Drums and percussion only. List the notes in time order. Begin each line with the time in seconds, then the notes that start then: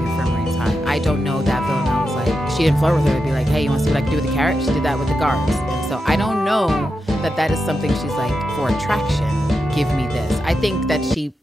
0.06 open hi-hat
0.26 kick, hi-hat pedal, ride
0.46 open hi-hat
0.66 kick, snare, hi-hat pedal, ride
0.86 open hi-hat
1.06 kick, hi-hat pedal, ride
1.26 open hi-hat
1.46 kick, snare, hi-hat pedal, ride
1.66 open hi-hat
1.86 kick, hi-hat pedal, ride
2.06 open hi-hat
2.26 kick, snare, hi-hat pedal, ride
2.47 open hi-hat
2.66 kick, hi-hat pedal, ride
2.87 open hi-hat
3.06 kick, snare, hi-hat pedal, ride
3.27 open hi-hat
3.46 kick, hi-hat pedal, ride
3.67 open hi-hat
3.86 kick, snare, hi-hat pedal, ride
4.07 kick, open hi-hat
4.27 hi-hat pedal, ride
4.47 open hi-hat
4.67 kick, snare, hi-hat pedal, ride
4.87 open hi-hat
5.08 kick, hi-hat pedal, ride
5.28 open hi-hat
5.47 kick, snare, hi-hat pedal, ride
5.68 open hi-hat
6.08 kick, snare, crash
6.68 kick, snare
7.08 kick, snare, crash
7.49 kick, closed hi-hat
7.69 open hi-hat
7.89 kick, snare, closed hi-hat
8.09 open hi-hat
8.29 kick, closed hi-hat
8.49 open hi-hat
8.69 kick, snare, closed hi-hat
8.90 open hi-hat
9.09 kick, closed hi-hat
9.29 open hi-hat
9.49 kick, snare, closed hi-hat
9.70 open hi-hat
9.90 kick, closed hi-hat
10.10 open hi-hat
10.30 kick, snare, closed hi-hat
10.50 kick, open hi-hat
10.70 closed hi-hat
10.90 open hi-hat
11.10 kick, snare, closed hi-hat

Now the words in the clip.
the infirmary is high. I don't know that Villanelle was like she didn't flirt with her to be like, hey, you want to see what I can do with the carrot? She did that with the guards, and so I don't know that that is something she's like for attraction. Give me this. I think that she